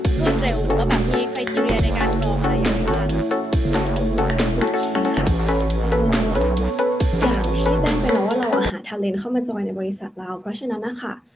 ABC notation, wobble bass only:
X:1
M:4/4
L:1/16
Q:"Swing 16ths" 1/4=138
K:F#m
V:1 name="Wobble bass" clef=bass
z F,,,6 E,,,3 z4 z F,,, | F,,,6- F,,, E,,,3 G,,,3 z3 | z F,,,6 E,,,3 z4 z F,,, | A,,,6- A,,, E,,,3 B,,,3 z3 |
z A,,,6 E,,,3 z4 z A,,, |]